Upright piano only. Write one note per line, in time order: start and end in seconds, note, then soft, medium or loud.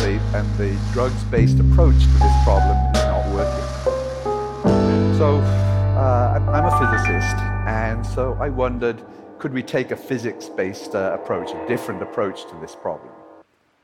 0.00 4.64 G#3 soft
0.00 4.65 A#3 soft
0.00 4.65 C4 soft
0.00 4.66 D#4 soft
0.00 4.66 F#4 soft
0.00 4.68 E5 soft
2.21 2.67 G#5 soft
2.57 3.12 F#5 soft
2.94 3.72 D#5 soft
3.39 4.11 D5 soft
3.86 4.37 C5 soft
4.25 4.87 G#4 soft
4.64 8.75 G2 soft
4.64 8.76 G3 soft
4.64 8.76 B3 soft
4.64 8.77 E4 soft
4.64 8.77 A4 soft
6.48 10.54 D5 soft
6.55 10.62 F#5 soft
6.63 10.70 A5 soft
6.72 10.79 D6 soft
6.82 10.89 F#6 soft
6.93 10.99 A6 soft
7.05 11.12 D7 soft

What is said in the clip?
the, and the drugs based approach to this problem is not working. So uh, I'm a physicist, and so I wondered could we take a physics based uh, approach, a different approach to this problem?